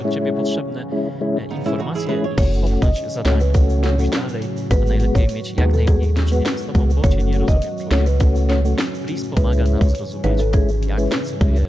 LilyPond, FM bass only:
\new Staff \with { instrumentName = "FM bass" } { \clef bass \time 4/4 \key fis \dorian \tempo 4 = 103 r1 | fis,,8. fis,,16 r8 cis,4. r4 | gis,,8. gis,,16 r8 dis,4. r8 cis,8 | fis,,8. fis,,16 r8 cis,4. r4 |
cis,8. cis,16 r8 gis,,4. r8 cis,8 | }